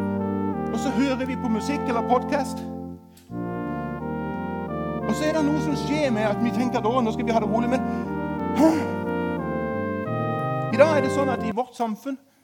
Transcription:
0.00 0.55 G2 soft
0.00 0.52 G3 soft
0.00 0.53 A#3 soft
0.00 0.52 D4 soft
0.00 0.19 A#4 soft
0.19 0.54 A4 soft
0.53 1.21 D#2 soft
0.53 0.98 G3 soft
0.53 0.97 A#3 soft
0.53 0.97 C4 soft
0.53 0.89 G4 soft
0.87 1.21 A#4 soft
1.22 2.94 F2 soft
1.22 2.93 F3 soft
1.22 2.93 A3 soft
1.22 2.93 C4 soft
1.22 2.58 A4 soft
3.29 3.62 A#1 soft
3.29 3.96 F3 soft
3.29 3.96 A#3 soft
3.29 4.02 D4 soft
3.29 3.95 F4 soft
3.65 3.99 D2 soft
4.00 4.34 D#2 soft
4.00 4.70 G3 soft
4.00 4.67 A#3 soft
4.00 4.70 C4 soft
4.00 4.67 A#4 soft
4.34 4.69 F2 soft
4.68 5.01 D#2 soft
4.68 5.36 F3 soft
4.68 5.36 A3 soft
4.68 5.35 A#3 soft
4.68 5.01 D5 soft
5.01 5.35 D2 soft
5.01 5.36 C5 medium
5.35 5.68 D#2 soft
5.35 6.02 D#3 soft
5.35 6.01 G3 soft
5.35 7.34 A#3 soft
5.35 5.71 A#4 soft
5.69 6.02 D2 soft
5.69 6.02 A4 soft
6.02 6.38 C2 soft
6.02 7.35 G3 soft
6.02 8.74 G3 soft
6.02 7.02 G4 soft
6.37 6.70 A#1 soft
6.71 7.03 C2 soft
7.04 7.37 D#2 soft
7.37 7.74 D2 soft
7.37 8.07 A#3 soft
7.37 8.04 A#3 soft
7.37 8.01 F4 soft
7.72 8.04 F2 soft
8.05 8.38 D#2 soft
8.05 9.37 A#3 soft
8.05 8.72 D4 soft
8.05 8.40 A#4 soft
8.38 8.72 F2 soft
8.38 8.71 A4 soft
8.72 9.05 G2 soft
8.72 9.78 F3 soft
8.72 9.41 D4 soft
8.72 9.04 A#4 soft
9.05 9.41 F2 soft
9.05 9.38 A#4 medium
9.38 9.72 D#2 soft
9.38 10.43 A3 soft
9.38 9.83 C4 soft
9.38 10.04 C5 medium
9.73 10.05 G2 soft
10.04 10.38 A#2 soft
10.04 10.67 D#3 soft
10.04 10.74 C4 soft
10.04 10.71 D#5 medium
10.39 10.73 C3 soft
10.71 11.04 A2 soft
10.71 11.39 D#3 soft
10.71 11.40 G3 soft
10.71 11.37 G4 soft
10.71 11.37 C5 medium
11.05 11.37 G2 soft
11.37 11.52 F2 soft
11.37 11.52 F3 soft
11.37 11.52 A3 soft
11.37 11.52 F4 soft
11.37 11.52 C5 medium

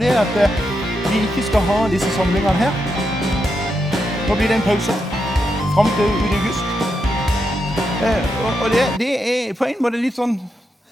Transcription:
0.08 0.54 A#1 medium
0.08 0.57 A#2 medium
0.08 0.57 F3 medium
0.08 0.58 A#3 loud
0.08 0.20 C5 medium
0.08 snare loud
0.08 open hi-hat medium
0.21 0.33 C5 loud
0.33 0.45 A#4 loud
0.45 0.59 C5 loud
0.45 kick medium
0.57 0.80 C2 medium
0.57 0.81 C3 medium
0.57 0.82 G3 loud
0.57 0.82 C4 medium
0.57 0.70 A#4 loud
0.57 kick medium
0.57 open hi-hat soft
0.70 0.81 G4 medium
0.82 1.04 A#1 medium
0.82 1.05 A#2 medium
0.82 1.06 F3 medium
0.82 1.06 A#3 medium
0.82 0.94 F4 loud
0.96 1.06 G4 loud
1.04 1.50 C2 medium
1.04 1.53 C3 medium
1.04 1.54 G3 loud
1.04 1.54 C4 loud
1.04 2.46 G4 medium
1.04 snare loud
1.04 open hi-hat medium
1.53 1.75 G1 medium
1.53 1.77 G2 loud
1.53 1.77 D3 medium
1.53 1.78 G3 loud
1.53 kick loud
1.53 open hi-hat medium
1.77 1.99 G1 medium
1.77 1.97 G2 medium
1.77 1.97 D3 medium
1.90 snare soft
2.00 2.45 A#1 loud
2.00 2.49 A#2 medium
2.00 2.49 F3 medium
2.00 2.49 A#3 loud
2.00 snare loud
2.00 open hi-hat medium
2.25 kick medium
2.37 kick medium
2.48 2.71 C2 medium
2.48 2.72 C3 medium
2.48 2.72 G3 medium
2.48 2.73 C4 medium
2.48 kick medium
2.48 high tom medium
2.62 snare medium
2.72 2.94 A#1 medium
2.72 2.96 A#2 medium
2.72 2.96 F3 medium
2.72 2.97 A#3 loud
2.86 snare medium
2.95 3.40 C2 medium
2.95 3.44 C3 medium
2.95 3.44 G3 medium
2.95 3.44 C4 medium
2.95 3.43 G5 loud
2.95 snare medium
3.22 snare loud
3.33 kick medium
3.43 3.67 G1 loud
3.43 3.67 G2 loud
3.43 3.67 D3 loud
3.43 3.68 G3 loud
3.43 3.68 F5 medium
3.43 kick loud
3.43 splash medium
3.43 crash loud
3.68 3.90 G1 medium
3.68 3.88 G2 medium
3.68 3.88 D3 medium
3.68 4.16 D5 medium
3.91 4.37 A#1 loud
3.91 4.37 A#2 loud
3.91 4.38 F3 medium
3.91 4.39 A#3 loud
3.91 snare loud
3.91 open hi-hat medium
4.18 4.41 C5 loud
4.28 kick medium
4.38 4.63 C2 loud
4.38 4.62 C3 medium
4.38 4.63 G3 medium
4.38 4.63 C4 loud
4.38 kick medium
4.38 open hi-hat medium
4.42 4.65 A#4 loud
4.63 4.87 A#1 loud
4.63 4.87 A#2 medium
4.63 4.87 F3 medium
4.63 4.87 A#3 loud
4.87 muted distorted electric guitar stroke medium
4.87 muted fingered electric bass stroke soft
4.87 snare loud
4.87 open hi-hat medium
5.11 5.35 C2 loud
5.11 5.35 C3 loud
5.11 5.34 G3 loud
5.11 5.35 C4 loud
5.11 5.59 A#5 loud
5.26 snare soft
5.34 5.58 G1 loud
5.34 5.58 G2 loud
5.34 5.59 D3 loud
5.34 5.59 G3 loud
5.34 kick loud
5.34 open hi-hat medium
5.59 5.83 G1 medium
5.59 5.79 G2 medium
5.59 5.79 D3 medium
5.59 6.30 C6 medium
5.83 6.29 A#1 loud
5.83 6.31 A#2 medium
5.83 6.31 F3 loud
5.83 6.31 A#3 medium
5.83 snare loud
5.83 open hi-hat medium
6.08 kick medium
6.20 kick medium
6.32 6.54 C2 medium
6.32 6.55 C3 medium
6.32 6.55 G3 medium
6.32 6.56 C4 medium
6.32 7.03 D6 loud
6.32 kick medium
6.32 open hi-hat medium
6.55 6.78 A#1 loud
6.55 6.79 A#2 medium
6.55 6.79 F3 loud
6.55 6.79 A#3 loud
6.79 muted distorted electric guitar stroke medium
6.79 muted fingered electric bass stroke soft
6.79 snare loud
6.79 open hi-hat medium
7.03 7.26 C2 loud
7.03 7.27 C3 medium
7.03 7.28 G3 loud
7.03 7.28 C4 loud
7.03 7.98 A#5 loud
7.03 kick medium
7.17 snare soft
7.27 7.50 G1 loud
7.27 7.50 G2 medium
7.27 7.50 D3 loud
7.27 7.52 G3 loud
7.27 kick loud
7.27 crash loud
7.51 7.73 G1 medium
7.51 7.71 G2 medium
7.51 7.71 D3 medium
7.65 snare soft
7.73 8.19 A#1 loud
7.73 8.23 A#2 medium
7.73 8.23 F3 medium
7.73 8.23 A#3 loud
7.73 open hi-hat medium
7.78 snare loud
8.12 kick medium
8.23 8.45 C2 medium
8.23 8.46 C3 medium
8.23 8.47 G3 medium
8.23 8.47 C4 medium
8.23 kick medium
8.23 open hi-hat soft
8.46 8.69 A#1 loud
8.46 8.70 A#2 medium
8.46 8.71 F3 medium
8.46 8.71 A#3 loud
8.46 8.72 D6 loud
8.70 8.98 C2 loud
8.70 8.98 C3 medium
8.70 8.98 G3 loud
8.70 8.98 C4 loud
8.70 8.86 C6 medium
8.70 snare loud
8.70 open hi-hat medium
8.86 8.97 A#5 medium

